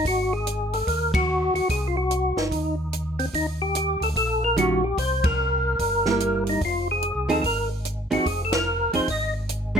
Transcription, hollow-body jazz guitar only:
4.57 4.80 D#3 medium
4.57 4.80 G3 medium
4.57 4.81 C#4 medium
4.57 4.81 F4 medium
6.06 6.59 G3 medium
6.06 6.59 A#3 medium
6.06 6.59 E4 medium
7.29 7.42 F3 medium
7.29 7.42 C4 medium
7.29 7.42 D#4 medium
7.29 7.42 G#4 medium
8.11 8.24 F3 medium
8.11 8.24 C4 medium
8.11 8.24 D#4 soft
8.11 8.25 G#4 medium
8.93 9.06 F3 soft
8.93 9.06 C4 medium
8.93 9.07 D#4 medium
8.93 9.07 G#4 medium
9.75 9.79 G#3 medium
9.75 9.79 C4 medium

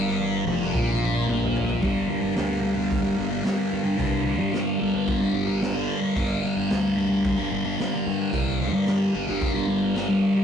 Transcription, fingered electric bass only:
0.00 0.44 G1 medium
0.47 0.73 F1 loud
0.75 1.25 A#1 medium
1.28 1.79 A#1 medium
1.83 2.06 G1 medium
2.24 2.35 G1 medium
2.37 3.07 D2 medium
3.18 3.42 G1 medium
3.73 3.96 G2 medium
4.00 4.41 C2 loud
4.41 4.75 G2 medium
4.81 4.93 G1 medium
4.93 5.87 G1 medium
6.16 6.39 G1 loud
6.56 6.68 G1 medium
6.71 7.41 D2 medium
7.52 7.75 G1 medium
8.07 8.30 G2 medium
8.33 8.74 C2 loud
8.74 9.09 G2 medium
9.14 9.26 G1 medium
9.28 10.22 G1 medium

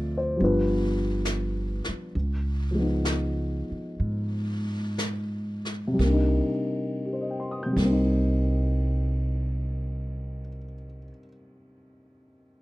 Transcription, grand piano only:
0.00 0.35 F3 soft
0.00 0.39 A3 soft
0.00 0.40 C4 soft
0.00 0.37 F4 medium
0.00 0.37 A4 medium
0.00 0.19 D5 medium
0.00 0.41 E5 medium
0.17 0.43 C5 medium
0.36 2.13 F3 soft
0.36 2.13 G3 soft
0.36 2.14 B3 soft
0.42 2.15 D4 soft
0.42 2.12 F4 soft
0.42 1.24 B4 medium
2.71 5.97 F3 soft
2.71 5.98 G#3 soft
2.78 6.00 B3 soft
2.78 6.02 D#4 soft
5.87 6.37 C3 soft
5.93 6.40 G3 soft
6.00 6.43 A#3 soft
6.06 6.46 D4 soft
6.12 6.49 D#4 soft
7.06 10.40 G4 soft
7.13 10.48 C5 soft
7.21 10.56 D#5 soft
7.30 10.65 G5 soft
7.40 10.74 C6 soft
7.51 10.86 D#6 soft
7.63 11.04 C3 soft
7.63 10.97 G6 soft
7.72 11.10 G3 soft
7.79 11.17 A#3 soft
7.85 11.23 C4 soft
7.90 11.29 D#4 soft

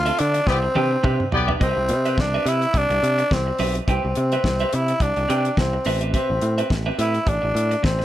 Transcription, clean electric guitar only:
0.06 0.18 C4 medium
0.06 0.18 F4 medium
0.06 0.18 A4 medium
0.06 0.19 E5 loud
0.19 muted clean electric guitar stroke soft
0.34 muted clean electric guitar stroke soft
0.47 muted clean electric guitar stroke soft
0.63 muted clean electric guitar stroke soft
0.75 0.94 D4 medium
0.75 0.91 G4 medium
0.75 0.90 B4 medium
0.75 0.91 G5 medium
0.91 muted clean electric guitar stroke soft
1.03 1.22 D4 loud
1.03 1.19 G4 medium
1.03 1.19 B4 medium
1.03 1.18 E5 loud
1.19 muted clean electric guitar stroke soft
1.32 muted clean electric guitar stroke soft
1.48 1.59 D4 medium
1.48 1.59 G4 medium
1.48 1.59 B4 medium
1.48 1.60 E5 medium
1.60 1.81 C4 medium
1.60 1.76 G4 medium
1.60 1.76 B4 medium
1.60 1.75 E5 medium
1.76 muted clean electric guitar stroke soft
1.89 muted clean electric guitar stroke soft
2.05 2.17 C4 medium
2.05 2.17 G4 medium
2.05 2.17 B4 medium
2.05 2.17 E5 medium
2.18 muted clean electric guitar stroke soft
2.34 2.46 C4 medium
2.34 2.46 G4 medium
2.34 2.47 B4 medium
2.34 2.47 E5 medium
2.47 2.62 C4 medium
2.47 2.62 G4 medium
2.47 2.62 B4 medium
2.47 2.62 E5 medium
2.63 muted clean electric guitar stroke soft
2.75 muted clean electric guitar stroke soft
2.91 muted clean electric guitar stroke soft
3.18 muted clean electric guitar stroke medium
3.31 muted clean electric guitar stroke soft
3.47 muted clean electric guitar stroke soft
3.59 3.78 C4 medium
3.59 3.75 G4 medium
3.59 3.74 B4 medium
3.59 3.74 E5 medium
3.75 muted clean electric guitar stroke medium
3.88 4.06 C4 medium
3.88 4.04 G4 medium
3.88 4.04 B4 medium
3.88 4.04 G5 loud
4.05 muted clean electric guitar stroke soft
4.17 muted clean electric guitar stroke soft
4.33 4.44 C4 medium
4.33 4.44 G4 medium
4.33 4.44 B4 medium
4.33 4.44 E5 medium
4.45 muted clean electric guitar stroke soft
4.60 4.72 C4 medium
4.60 4.72 G4 medium
4.60 4.72 B4 medium
4.60 4.73 E5 medium
4.73 muted clean electric guitar stroke soft
4.90 muted clean electric guitar stroke soft
5.01 muted clean electric guitar stroke soft
5.17 muted clean electric guitar stroke soft
5.29 5.48 C4 medium
5.29 5.45 G4 medium
5.29 5.45 B4 medium
5.29 5.45 G5 medium
5.46 muted clean electric guitar stroke soft
5.58 muted clean electric guitar stroke soft
5.73 muted clean electric guitar stroke soft
5.86 6.01 C4 medium
5.86 6.00 G4 medium
5.86 6.00 B4 medium
5.86 6.00 E5 loud
6.01 6.12 C4 medium
6.01 6.13 G4 medium
6.01 6.13 B4 medium
6.01 6.13 E5 medium
6.13 6.32 C4 medium
6.13 6.29 G4 medium
6.13 6.29 B4 loud
6.13 6.29 E5 loud
6.30 muted clean electric guitar stroke soft
6.42 muted clean electric guitar stroke soft
6.58 6.69 C4 medium
6.58 6.70 G4 medium
6.58 6.70 B4 medium
6.58 6.70 E5 medium
6.70 muted clean electric guitar stroke soft
6.86 6.97 C4 medium
6.86 6.98 G4 medium
6.86 6.98 B4 medium
6.86 6.98 E5 medium
6.99 7.14 C4 medium
6.99 7.14 G4 medium
6.99 7.13 B4 medium
6.99 7.13 E5 medium
7.14 muted clean electric guitar stroke soft
7.26 muted clean electric guitar stroke soft
7.42 muted clean electric guitar stroke soft
7.71 muted clean electric guitar stroke soft
7.83 muted clean electric guitar stroke soft
7.99 muted clean electric guitar stroke soft

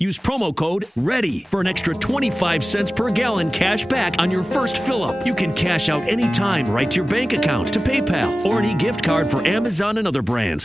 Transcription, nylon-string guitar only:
1.65 3.92 F2 medium
1.93 2.50 G#3 soft
2.22 2.78 C4 medium
2.50 3.07 G#3 soft
2.79 3.35 C4 medium
3.08 4.22 G#3 medium
3.37 4.50 C4 soft
3.65 5.93 F4 medium
3.94 6.22 F2 medium
4.22 4.79 G#3 medium
4.51 5.07 C4 medium
4.79 5.36 G#3 soft
5.08 5.64 C4 medium
5.36 6.50 G#3 medium
5.65 6.28 C4 medium
5.93 8.22 F4 medium
6.22 8.49 A#2 medium
6.50 7.07 G#3 medium
6.79 7.35 D4 medium
7.08 7.64 G#3 medium
7.36 7.92 D4 medium
7.65 8.79 G#3 medium
7.94 9.07 D4 medium
8.22 9.70 F4 medium
8.51 9.70 A#2 medium
8.79 9.36 G#3 medium
9.08 9.64 D4 medium
9.36 9.70 G#3 soft
9.65 9.70 D4 medium

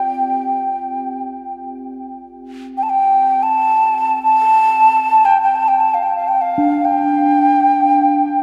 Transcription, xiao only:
0.00 1.22 G5 medium
2.77 2.84 G5 medium
2.83 2.91 A5 medium
2.89 3.44 G5 medium
3.43 4.23 A5 medium
4.23 5.27 A5 medium
5.25 5.42 G5 medium
5.42 5.57 G5 medium
5.56 5.70 A5 medium
5.68 5.82 G5 medium
5.80 5.96 A5 medium
5.94 6.05 F5 medium
6.03 6.15 G5 medium
6.16 6.29 F5 medium
6.28 6.43 G5 medium
6.42 6.86 F5 medium
6.85 8.43 G5 medium

